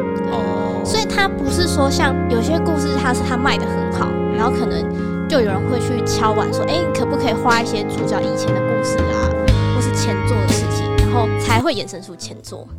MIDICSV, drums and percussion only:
0, 0, Header, 1, 2, 480
1, 0, Start_track
1, 0, Tempo, 1000000
1, 713, Time_signature, 4, 2, 24, 8
1, 5570, End_track
2, 0, Start_track
2, 0, Title_t, "Drums"
2, 3598, Note_on_c, 9, 38, 46
2, 3646, Note_off_c, 9, 38, 0
2, 3831, Note_on_c, 9, 48, 66
2, 3879, Note_off_c, 9, 48, 0
2, 3950, Note_on_c, 9, 48, 53
2, 3998, Note_off_c, 9, 48, 0
2, 4069, Note_on_c, 9, 47, 76
2, 4117, Note_off_c, 9, 47, 0
2, 4312, Note_on_c, 9, 43, 83
2, 4360, Note_off_c, 9, 43, 0
2, 4430, Note_on_c, 9, 43, 72
2, 4478, Note_off_c, 9, 43, 0
2, 4550, Note_on_c, 9, 49, 75
2, 4551, Note_on_c, 9, 36, 89
2, 4598, Note_off_c, 9, 49, 0
2, 4599, Note_off_c, 9, 36, 0
2, 4793, Note_on_c, 9, 42, 55
2, 4841, Note_off_c, 9, 42, 0
2, 5032, Note_on_c, 9, 42, 80
2, 5040, Note_on_c, 9, 38, 95
2, 5080, Note_off_c, 9, 42, 0
2, 5088, Note_off_c, 9, 38, 0
2, 5151, Note_on_c, 9, 42, 42
2, 5199, Note_off_c, 9, 42, 0
2, 5272, Note_on_c, 9, 36, 74
2, 5274, Note_on_c, 9, 42, 58
2, 5320, Note_off_c, 9, 36, 0
2, 5322, Note_off_c, 9, 42, 0
2, 5515, Note_on_c, 9, 42, 75
2, 5563, Note_off_c, 9, 42, 0
2, 5570, End_track
0, 0, End_of_file